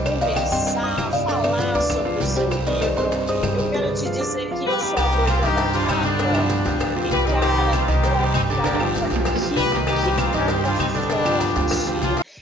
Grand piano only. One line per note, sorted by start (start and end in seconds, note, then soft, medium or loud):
0.00 0.16 G3 medium
0.00 0.16 G4 medium
0.00 0.16 G5 medium
0.21 0.46 D#3 medium
0.21 0.46 D#4 medium
0.21 0.46 D#5 medium
0.52 0.77 C4 medium
0.52 0.77 C5 medium
0.52 0.77 C6 medium
0.83 0.95 D#4 medium
0.83 0.95 D#5 medium
0.83 0.96 D#6 medium
0.98 1.23 G3 medium
0.98 1.23 G4 medium
0.98 1.23 G5 medium
1.29 1.54 D3 medium
1.29 1.54 D4 medium
1.29 1.54 D5 medium
1.59 1.72 F3 medium
1.59 1.72 F4 medium
1.59 1.72 F5 medium
1.74 2.00 D4 medium
1.74 2.00 D5 medium
1.74 2.00 D6 medium
2.05 2.18 F3 medium
2.05 2.18 F4 medium
2.05 2.18 F5 medium
2.21 2.33 G3 medium
2.21 2.33 G4 medium
2.21 2.33 G5 medium
2.36 2.61 G3 medium
2.36 2.61 G4 medium
2.36 2.61 G5 medium
2.66 2.92 D#3 medium
2.66 2.92 D#4 medium
2.66 2.92 D#5 medium
2.97 3.22 C4 medium
2.97 3.22 C5 medium
2.97 3.22 C6 medium
3.28 3.41 D#4 medium
3.28 3.41 D#5 medium
3.28 3.41 D#6 medium
3.44 3.69 G3 medium
3.44 3.69 G4 medium
3.44 3.69 G5 medium
3.74 3.99 D3 medium
3.74 4.00 D4 medium
3.74 4.00 D5 medium
4.05 4.17 F3 medium
4.05 4.18 F4 medium
4.05 4.18 F5 medium
4.20 4.45 D4 medium
4.20 4.45 D5 medium
4.20 4.46 D6 medium
4.51 4.63 F3 medium
4.51 4.64 F4 medium
4.51 4.64 F5 medium
4.66 4.79 G3 medium
4.66 4.79 G4 medium
4.66 4.79 G5 medium
4.82 4.94 G3 medium
4.82 4.95 G4 medium
4.82 4.95 G5 medium
5.12 5.37 G3 medium
5.12 5.37 G4 medium
5.12 5.38 C5 medium
5.43 5.56 D#3 loud
5.43 5.56 D#4 medium
5.43 5.56 D#5 loud
5.58 5.71 G3 medium
5.58 5.71 G4 medium
5.58 5.71 C5 medium
5.74 5.99 G3 medium
5.74 5.99 G4 medium
5.74 5.99 C5 medium
6.04 6.17 D3 medium
6.04 6.17 D4 medium
6.04 6.17 D5 medium
6.20 6.32 D3 medium
6.20 6.32 D4 medium
6.20 6.33 D5 medium
6.35 6.60 F3 medium
6.35 6.60 F4 medium
6.35 6.60 G4 medium
6.65 6.90 F3 loud
6.65 6.91 F4 medium
6.65 6.91 G4 medium
6.96 7.21 F3 medium
6.96 7.21 F4 medium
6.96 7.22 G4 medium
7.27 7.52 D#3 medium
7.27 7.52 D#4 medium
7.27 7.52 D#5 loud
7.58 7.83 G3 medium
7.58 7.83 G4 medium
7.58 7.83 C5 medium
7.88 8.01 D#3 loud
7.88 8.01 D#4 medium
7.88 8.01 D#5 medium
8.03 8.16 G3 medium
8.03 8.16 G4 medium
8.03 8.16 C5 medium
8.19 8.44 G3 medium
8.19 8.44 G4 medium
8.19 8.44 C5 medium
8.49 8.62 D3 medium
8.49 8.62 D4 medium
8.49 8.62 D5 medium
8.65 8.77 D3 medium
8.65 8.78 D4 medium
8.65 8.78 D5 medium
8.80 9.05 F3 medium
8.80 9.06 F4 medium
8.80 9.06 G4 medium
9.11 9.36 F3 medium
9.11 9.36 F4 medium
9.11 9.36 G4 medium
9.41 9.67 F3 medium
9.41 9.67 F4 medium
9.41 9.67 G4 medium
9.72 9.97 D#3 medium
9.72 9.98 D#4 medium
9.72 9.98 D#5 medium
10.03 10.28 G3 medium
10.03 10.28 G4 medium
10.03 10.28 C5 medium
10.34 10.46 D#3 medium
10.34 10.46 D#4 medium
10.34 10.46 D#5 loud
10.48 10.61 G3 medium
10.48 10.61 G4 medium
10.48 10.61 C5 medium
10.63 10.89 G3 medium
10.63 10.89 G4 medium
10.63 10.89 C5 medium
10.94 11.07 D3 medium
10.94 11.07 D4 medium
10.94 11.07 D5 medium
11.10 11.22 D3 medium
11.10 11.22 D4 medium
11.10 11.23 D5 medium
11.25 11.50 F3 medium
11.25 11.51 F4 medium
11.25 11.51 G4 medium
11.56 11.81 F3 medium
11.56 11.81 F4 medium
11.56 11.81 G4 medium
11.87 12.12 F3 medium
11.87 12.12 F4 medium
11.87 12.12 G4 medium
12.17 12.22 D#3 medium
12.17 12.22 D#4 medium
12.17 12.22 D#5 medium